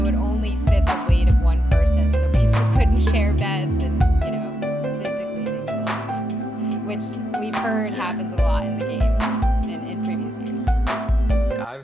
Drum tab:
HH |x---x-x-x---x---|x---x-x-x---x---|x---x-x---------|x---x-x-x---x---|
CP |--------x-------|--------x-------|----------------|--------x-------|
SD |----------------|-------------r--|----------------|----------------|
BD |------o---o-o---|o-----o---o-----|------o---------|----------------|

HH |x---x-x-x---x---|x---x-x-x---x---|x---x-x-x---x---|
CP |--------x-------|--------x-------|--------x-------|
SD |----------------|----------------|----------------|
BD |----------------|o-----o---o-----|------o---o-o---|